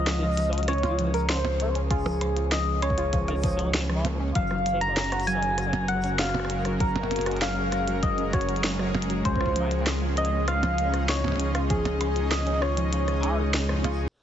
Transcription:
Already playing: analog synth bass C#2, soft synth lead D#5
0.07 synth pluck F3, cross-stick, snare, closed hi-hat
0.22 synth pluck F3
0.37 synth pluck F3, closed hi-hat
0.53 closed hi-hat
0.58 closed hi-hat
0.63 closed hi-hat
0.68 synth pluck C#4, soft synth lead C#5, cross-stick, closed hi-hat
0.73 closed hi-hat
0.78 closed hi-hat
0.83 synth pluck F4, closed hi-hat, percussion blips
0.99 synth pluck F3, closed hi-hat
1.14 synth pluck F3, soft synth lead A#4, closed hi-hat
1.29 synth pluck F3, soft synth lead C5, cross-stick, snare, closed hi-hat
1.45 synth pluck F3, percussion blips
1.60 closed hi-hat
1.75 synth pluck C#4, closed hi-hat
1.91 synth pluck F4, soft synth lead G#4, kick, closed hi-hat
2.06 synth pluck F3, percussion blips
2.21 synth pluck F3, cross-stick, closed hi-hat
2.37 synth pluck F3, closed hi-hat
2.52 synth pluck F3, soft synth lead D#5, snare, closed hi-hat
2.82 synth pluck C#4, soft synth lead C#5, cross-stick, closed hi-hat
2.90 kick
2.98 synth pluck F4, closed hi-hat
3.13 synth pluck F3, kick, closed hi-hat
3.28 synth pluck F3, cross-stick, closed hi-hat
3.44 synth pluck F3, kick, closed hi-hat
3.59 synth pluck F3, closed hi-hat
3.74 synth pluck C#4, snare, closed hi-hat
3.89 synth pluck F3, cross-stick
4.05 synth pluck A#3, closed hi-hat, percussion blips
4.20 synth pluck C#4
4.35 analog synth bass F#1, synth pluck F#3, ambient pad G#3 C#4 F#4 G#4 A#4, soft synth lead F5, kick, closed hi-hat
4.51 synth pluck F#3, cross-stick
4.66 synth pluck F#3, closed hi-hat
4.81 synth pluck F#3, soft synth lead A#5, closed hi-hat
4.97 synth pluck C#4, snare, closed hi-hat
5.04 closed hi-hat
5.12 synth pluck F#4, cross-stick, closed hi-hat
5.20 closed hi-hat
5.27 synth pluck F#3, soft synth lead G#5, closed hi-hat
5.43 synth pluck F#3, closed hi-hat
5.58 synth pluck F#3, cross-stick, closed hi-hat
5.73 synth pluck F#3, closed hi-hat, percussion blips
5.88 synth pluck F#3, soft synth lead F#5, closed hi-hat
6.04 synth pluck C#4, closed hi-hat
6.19 synth pluck F#4, soft synth lead F5, cross-stick, snare, closed hi-hat
6.29 cross-stick
6.34 synth pluck F#3, cross-stick, percussion blips
6.40 cross-stick
6.45 cross-stick
6.50 synth pluck F#3, closed hi-hat
6.65 synth pluck F#3, cross-stick, closed hi-hat
6.80 synth pluck F#3, soft synth lead A#4, kick, closed hi-hat
6.96 synth pluck F#3, percussion blips
7.03 percussion blips
7.11 synth pluck C#4, closed hi-hat, percussion blips
7.16 closed hi-hat, percussion blips
7.21 closed hi-hat
7.26 synth pluck F#4, cross-stick, closed hi-hat
7.31 closed hi-hat
7.37 closed hi-hat
7.42 synth pluck F#3, soft synth lead F5, snare, closed hi-hat
7.57 synth pluck F#3
7.72 synth pluck F#3, cross-stick, closed hi-hat
7.87 synth pluck F#3, closed hi-hat
8.03 synth pluck F#3, soft synth lead D#5, kick, closed hi-hat
8.18 synth pluck C#4, closed hi-hat
8.33 synth pluck F#4, soft synth lead C#5, kick, cross-stick, closed hi-hat
8.41 closed hi-hat
8.49 synth pluck F#3, closed hi-hat
8.56 closed hi-hat
8.64 synth pluck F#3, snare, closed hi-hat
8.79 synth pluck F#3, cross-stick
8.95 synth pluck F#3, percussion blips
9.02 closed hi-hat
9.10 synth pluck F#3, closed hi-hat
9.25 analog synth bass C#2, synth pluck C#4, ambient pad C#4 D#4 D#5, soft synth lead C5, kick, closed hi-hat
9.35 kick
9.41 synth pluck F4, cross-stick
9.46 kick
9.56 synth pluck F3, closed hi-hat
9.71 synth pluck F3, closed hi-hat
9.86 synth pluck F3, cross-stick, snare, closed hi-hat
10.02 synth pluck F3
10.17 synth pluck F3, soft synth lead D#5, closed hi-hat
10.25 closed hi-hat
10.32 synth pluck C#4
10.48 synth pluck F4, soft synth lead F5, cross-stick, closed hi-hat
10.63 synth pluck F3, closed hi-hat, percussion blips
10.78 synth pluck F3, closed hi-hat
10.93 synth pluck F3, cross-stick, closed hi-hat
11.09 synth pluck F3, soft synth lead C#5, snare, closed hi-hat
11.24 synth pluck F3, percussion blips
11.28 percussion blips
11.32 percussion blips
11.36 synth pluck C#4, closed hi-hat, percussion blips
11.55 synth pluck F4, cross-stick, closed hi-hat
11.70 synth pluck F3, soft synth lead G#4, kick, closed hi-hat
11.85 synth pluck F3, closed hi-hat, percussion blips
12.01 synth pluck F3, cross-stick, closed hi-hat
12.16 synth pluck F3, closed hi-hat
12.31 synth pluck F3, soft synth lead D#5, snare, closed hi-hat
12.47 synth pluck C#4, closed hi-hat
12.62 synth pluck F4, soft synth lead C#5, cross-stick
12.77 synth pluck F3, closed hi-hat
12.93 synth pluck F3, closed hi-hat
13.08 synth pluck F3, cross-stick, closed hi-hat
13.23 synth pluck C#3, closed hi-hat
13.54 synth pluck C#3, snare, closed hi-hat
13.69 synth pluck F2, cross-stick
13.84 synth pluck F4, closed hi-hat, percussion blips

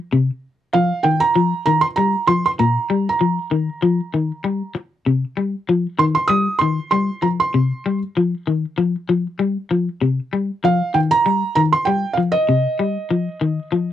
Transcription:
0.13 clean electric guitar C3
0.73 clean electric guitar F3, felt piano F5
1.03 clean electric guitar D#3, felt piano G5
1.20 felt piano A#5
1.35 clean electric guitar F3
1.66 clean electric guitar D#3, felt piano A#5
1.81 felt piano C6
1.96 clean electric guitar G3, felt piano A#5
2.27 clean electric guitar F3, felt piano C6
2.46 felt piano C6
2.59 clean electric guitar A#2, felt piano A#5
2.90 clean electric guitar G3
3.09 felt piano A#5
3.21 clean electric guitar F3
3.51 clean electric guitar D#3
3.82 clean electric guitar F3
4.14 clean electric guitar D#3
4.44 clean electric guitar G3
4.75 muted clean electric guitar stroke
5.06 clean electric guitar C3
5.37 clean electric guitar G3
5.69 clean electric guitar F3
5.99 clean electric guitar D#3, felt piano C6
6.15 felt piano C6
6.28 clean electric guitar G3, felt piano D#6
6.59 clean electric guitar D#3, felt piano C6
6.91 clean electric guitar G3, felt piano C6
7.22 clean electric guitar F3, felt piano A#5
7.40 felt piano C6
7.54 clean electric guitar C3
7.86 clean electric guitar G3
8.17 clean electric guitar F3
8.47 clean electric guitar D#3
8.78 clean electric guitar F3
9.09 clean electric guitar F3
9.39 clean electric guitar G3
9.71 clean electric guitar F3
10.01 clean electric guitar C3
10.33 clean electric guitar G3
10.64 clean electric guitar F3, felt piano F5
10.94 clean electric guitar D#3, felt piano G5
11.11 felt piano A#5
11.26 clean electric guitar G3
11.55 clean electric guitar D#3, felt piano A#5
11.73 felt piano C6
11.85 clean electric guitar G3, felt piano G5
12.13 felt piano F5
12.17 clean electric guitar F3
12.32 felt piano D#5
12.49 clean electric guitar C3
12.79 clean electric guitar G3
13.11 clean electric guitar F3
13.41 clean electric guitar D#3
13.72 clean electric guitar F3

